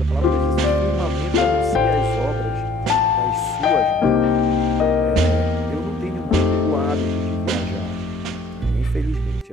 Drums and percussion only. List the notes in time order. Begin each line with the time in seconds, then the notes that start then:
0.58 brush sweep, snare, hi-hat pedal
1.34 snare
1.71 brush sweep
2.86 brush sweep, snare, hi-hat pedal
4.01 brush sweep
5.16 brush sweep, snare, hi-hat pedal
6.33 brush sweep, snare
7.47 brush sweep, snare, hi-hat pedal
8.25 snare
8.64 brush sweep